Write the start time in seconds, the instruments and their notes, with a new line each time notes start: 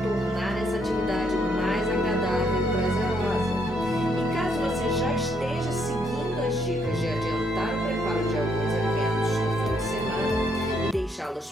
Already playing: double bass section C2, cello section C2, harp F2 C3 A3 C4 A4, violin section A3 C4 F5, viola section A3, bassoon A3, french horn section F4, clarinet A4, oboe A4, flute C6
0.12 harp C3, violin section A3
0.36 violin section A3
0.57 harp C3, violin section A3
0.79 double bass section F#1, harp F#2, cello section F#2, viola section F#3 A3, violin section A3 B3 D#5, bassoon B3, french horn section D#4, clarinet A4, oboe B4, flute B5
1.04 harp F#3, violin section B3
1.28 harp A3, violin section A3
1.52 harp B3, violin section B3
1.76 violin section A3 E5, french horn section E4
2.01 harp B3, violin section B3
2.24 double bass section F#1, cello section F#2, violin section A3 F#5, french horn section F#4, harp B4
2.50 harp B3, violin section B3
2.73 violin section A3, harp A3
2.98 harp F#3, violin section B3
3.23 violin section A3 A5, harp A3, french horn section A4
3.50 harp F#3, violin section B3
3.75 double bass section E1, harp E2, cello section E2, viola section E3, violin section A3 E5, french horn section E4, oboe B4
4.01 harp B2, violin section B3
4.29 violin section A3
4.53 harp B3, violin section B3
4.78 violin section A3, harp B4
5.03 violin section B3, harp B3
5.28 double bass section E1, harp E2, cello section E2, violin section G#3, viola section G#3, clarinet G#4
5.55 harp B2, violin section B3 F5, french horn section F4
5.81 violin section G#3 G#5, harp G#3, french horn section G#4
6.06 violin section B3 A5, harp B3, french horn section A4
6.32 violin section G#3 G#5, french horn section G#4
6.58 violin section B3 F5, harp B3, french horn section F4
6.84 double bass section A1, harp A2, cello section A2, timpani A2, viola section E3 A3, violin section A3 C4 E5, bassoon C4, french horn section E4, clarinet A4, oboe C5, flute C6
7.10 harp E3
7.35 harp A3
7.83 french horn section F4, harp A4, violin section F5
8.09 harp C4
8.32 oboe E4, french horn section G4, violin section G5, flute A5
8.58 harp C4
8.83 harp A3, flute B5
9.08 harp E3
9.31 flute C6
9.56 harp E3
9.78 double bass section F1, cello section F2, harp F3, viola section A3, oboe F4, clarinet G4, french horn section A4, violin section A5, flute C6
10.03 harp A3
10.26 harp C4
10.49 harp A4
10.71 harp C4, french horn section E4, violin section E5